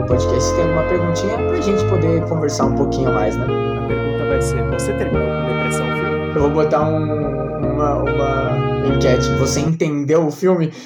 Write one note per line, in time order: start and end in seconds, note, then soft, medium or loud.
0.00 2.58 D#5 medium
0.10 0.91 F1 loud
0.10 2.57 C4 medium
0.10 2.57 D#4 medium
0.10 2.58 F4 medium
0.10 2.60 A4 medium
0.10 2.58 A4 medium
0.10 1.34 A4 medium
0.10 2.59 C5 medium
0.10 1.33 C5 loud
0.10 5.09 F5 medium
0.10 2.60 C6 medium
0.14 1.34 D#4 medium
0.95 1.34 G1 medium
1.36 1.75 F1 medium
1.36 2.59 C4 medium
1.36 2.59 D#4 medium
1.36 2.31 A4 loud
1.79 2.17 G#1 medium
2.20 2.59 A1 medium
2.60 3.42 A#1 loud
2.60 3.83 A#2 medium
2.60 5.08 A#3 medium
2.60 5.08 C#4 medium
2.60 5.10 C#4 medium
2.60 5.08 F4 medium
2.60 7.59 A#4 medium
2.60 5.09 A#4 medium
2.60 5.09 F5 medium
3.07 3.44 A#4 medium
3.46 3.84 C2 medium
3.46 3.85 G#4 medium
3.88 4.26 A#1 medium
3.88 5.09 C#4 medium
3.88 5.09 F4 medium
3.88 4.72 A#4 medium
4.31 4.68 C#2 loud
4.72 5.10 D2 medium
4.72 5.10 C5 loud
5.11 5.93 D#2 loud
5.11 6.34 D#3 medium
5.11 7.58 A#3 medium
5.11 7.58 D#4 medium
5.11 7.18 D#4 medium
5.11 7.59 G4 medium
5.11 7.18 G4 medium
5.11 7.59 A#4 medium
5.11 7.18 A#4 loud
5.11 5.20 C#5 medium
5.11 8.85 D#5 medium
5.11 7.61 G5 medium
5.11 8.85 D#6 medium
5.20 7.62 D#5 medium
5.97 6.35 F2 medium
6.38 6.76 D#2 medium
6.80 7.18 A1 medium
7.22 7.60 A#1 medium
7.62 8.42 B1 loud
7.62 8.84 B2 medium
7.62 8.86 B3 medium
7.62 9.68 B3 medium
7.62 8.88 D#4 medium
7.62 8.88 F#4 medium
7.62 8.88 D#5 medium
7.62 8.87 F#5 medium
8.07 8.44 A#4 medium
8.46 8.84 C#2 medium
8.46 8.88 G#4 loud
8.87 9.26 C#2 medium
8.87 9.68 C#3 medium
8.87 9.68 B3 medium
8.87 9.68 C#4 medium
8.87 9.68 F4 medium
8.87 9.68 G#4 medium
8.87 9.68 A#4 medium
8.87 9.68 C#5 medium
8.87 9.68 F5 medium
8.87 9.68 G#5 medium
9.30 9.68 E1 loud